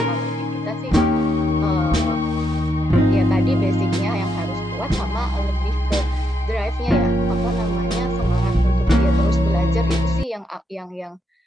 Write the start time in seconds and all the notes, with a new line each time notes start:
Already playing: A#2 D#3 G#3 C#4 D#4 G#5 C6
0.00 A#4
0.91 D#2 D#3 A#4 G5 C#6, brush sweep, snare
0.95 A#3 C#4 G4
1.91 D#2, brush sweep, snare, hi-hat pedal
2.90 G#1 F3 G#4 F5 C6, brush sweep
2.95 C4 D#4
3.92 brush sweep, snare, hi-hat pedal
4.90 C2 G5, brush sweep, snare
5.92 brush sweep, snare, hi-hat pedal
6.87 G1 F3 F4 A#4 C#5, brush sweep
6.92 A#3 C#4
7.91 brush sweep, snare, hi-hat pedal
8.22 A#1
8.54 B1
8.87 C2 E3 E4 C5 A#5, brush sweep, snare
8.92 A#3 C#4
9.90 brush sweep, snare, hi-hat pedal